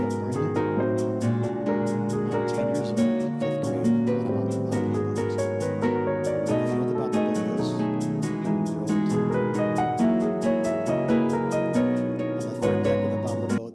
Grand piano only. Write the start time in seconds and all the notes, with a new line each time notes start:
Already playing: G#2 F#3 B3 A#4
0.36 G#4
0.56 A#4
0.77 A2 F#3 C4 C5
1.43 A#2 G#3 D4
1.69 A#4
2.13 G#4
2.34 A#4
2.58 D5
3.62 A#2 F#3 C#4
4.28 A2 G3 C4
4.71 G#2 F#3 B3
4.94 G#4
5.18 A#4
5.38 C#5
5.62 B4
5.82 A#4
6.07 C#5
6.26 D5
6.47 B2 A3 D#4 D#5
6.71 F#4
6.95 A4
7.15 D#5
7.58 B2 A3 D#4
8.45 E3 G#3 D#4
9.14 G#4
9.30 A#4
9.34 B4
9.59 D#5
9.78 F#5
9.99 F#3 A#3 E4 E5
10.22 G#4
10.46 C#5
10.64 E5
10.86 F#3 A#3 E4 D#5
11.08 B4
11.33 A#4
11.52 D#5
11.73 B2 D#4
12.61 G#2 F#3 B3